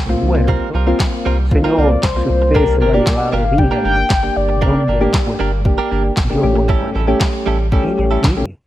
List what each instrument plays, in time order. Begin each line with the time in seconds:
Already playing: sub bass C2
0.09 synth keys A#3 C4 F4, muted clean electric guitar stroke
0.22 sub bass C2
0.35 muted clean electric guitar stroke
0.48 clean electric guitar G3 C4 F4 A#4, kick
0.74 sub bass C2, clean electric guitar G3 C4 F4 A#4
0.87 clean electric guitar G3 C4 F4 A#4, synth keys A#3 C4 F4
1.00 muted clean electric guitar stroke, kick, snare, clap
1.12 muted clean electric guitar stroke
1.25 sub bass C2, clean electric guitar G3 C4 F4 A#4
1.38 muted clean electric guitar stroke
1.51 synth keys A#3 C4 F4, muted clean electric guitar stroke, kick
1.64 clean electric guitar G3 C4 F4 A#4
1.77 sub bass C2, clean electric guitar G3 C4 F4 A#4, soft synth lead D5
1.90 muted clean electric guitar stroke
2.03 sub bass C2, soft synth lead C5, muted clean electric guitar stroke, kick, snare, clap
2.16 synth keys A#3 C4 F4, muted clean electric guitar stroke
2.29 sub bass C2, soft synth lead C5
2.42 muted clean electric guitar stroke
2.55 clean electric guitar A#3 D4 G4 A#4, soft synth lead A#4, kick
2.80 sub bass G1, clean electric guitar A#3 D4 G4 A#4, soft synth lead A#4
2.93 synth keys A#3 D4 G4, clean electric guitar A#3 D4 G4 A#4, soft synth lead D5
3.06 muted clean electric guitar stroke, kick, snare, clap
3.19 muted clean electric guitar stroke
3.32 sub bass G1, clean electric guitar A#3 D4 G4 A#4, soft synth lead F5
3.45 muted clean electric guitar stroke
3.58 synth keys A#3 D4 G4, soft synth lead G5, muted clean electric guitar stroke, kick
3.71 clean electric guitar A#3 D4 G4 A#4
3.84 sub bass G1, clean electric guitar A#3 D4 G4 A#4, soft synth lead G5
3.97 muted clean electric guitar stroke
4.10 sub bass G1, muted clean electric guitar stroke, kick, snare, clap
4.23 synth keys A#3 D4 G4, muted clean electric guitar stroke
4.36 sub bass G1, soft synth lead D5
4.49 muted clean electric guitar stroke
4.61 clean electric guitar A#3 D4 G4 A#4, kick
4.87 sub bass G1, clean electric guitar A#3 D4 G4 A#4
5.00 synth keys A#3 D4 G4, clean electric guitar A#3 D4 G4 A#4
5.13 kick, snare, clap
5.26 muted clean electric guitar stroke
5.39 sub bass G1, clean electric guitar A#3 D4 G4 A#4
5.52 muted clean electric guitar stroke
5.65 synth keys A#3 D4 G4, muted clean electric guitar stroke, kick
5.78 clean electric guitar A#3 D4 G4 A#4
5.91 sub bass G1, clean electric guitar A#3 D4 G4 A#4
6.04 muted clean electric guitar stroke
6.17 sub bass G1, muted clean electric guitar stroke, kick, snare, clap
6.30 synth keys A#3 D4 G4, muted clean electric guitar stroke
6.43 sub bass A1, synth keys A3 C#4 G4
6.56 muted clean electric guitar stroke
6.68 clean electric guitar G3 C#4 E4 A4, kick
6.94 sub bass A1, clean electric guitar G3 C#4 E4 A4
7.07 clean electric guitar G3 C#4 E4 A4, synth keys A3 C#4 G4
7.20 kick, snare, clap
7.33 muted clean electric guitar stroke
7.46 sub bass A1, clean electric guitar G3 C#4 E4 A4
7.59 muted clean electric guitar stroke
7.72 clean electric guitar G3 C#4 E4 A4, synth keys A3 C#4 G4, kick
7.85 muted clean electric guitar stroke
7.98 sub bass A1, muted clean electric guitar stroke
8.11 clean electric guitar G3 C#4 E4 A4
8.24 sub bass A1, kick, snare, clap
8.37 synth keys A3 C#4 G4, muted clean electric guitar stroke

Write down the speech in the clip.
el huerto, Señor, si usted se lo ha llevado, dígame dónde lo ha puesto, yo voy por él. Ella quiere